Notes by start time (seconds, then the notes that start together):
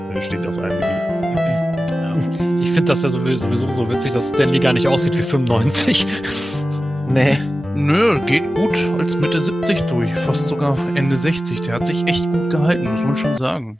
Already playing: G2 G3 D4 A#4
0.16 C5
0.30 F3 A4
0.58 A4
0.70 D5
0.82 G3 E5
1.09 F3
1.23 F5
1.34 E3 E5
1.62 E4
1.73 E5
1.77 D5
1.88 C4 C5
2.14 E4
2.40 F3 F4
2.65 F4
2.90 F4
3.16 A4
3.41 G2 A#3 D4 F4 G4
3.69 G4
3.93 A#3 G4
4.19 D4
4.34 A4
4.44 F3
4.71 F4
4.86 C5
4.97 E3
5.23 F3
5.49 G2 A#4
5.76 D4
6.00 G3
6.27 A#3
6.54 D3
6.82 D4
7.10 G3
7.38 D4
7.64 G2
7.90 G4
8.15 G3 G4
8.23 F4
8.31 G4
8.45 A#3
8.56 A4
8.70 F3
9.11 A#4
9.23 A4 C5
9.51 A4
9.63 E5
9.76 E3 D5
10.01 C4
10.16 C5
10.25 D3 A4
10.51 E3
10.77 F3 F4
11.04 F4
11.29 F4
11.56 A4
11.81 F3 F5
12.08 F5
12.34 A#4
12.73 C5
12.86 A3 G4
13.24 D5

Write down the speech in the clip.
Äh, Steht auf IMDb. Ja. Ich finde das ja sowieso, sowieso so witzig, dass Stanley gar nicht aussieht wie 95. Nee. Nö, geht gut als Mitte 70 durch, fast sogar Ende 60. Der hat sich echt gut gehalten, muss man schon sagen.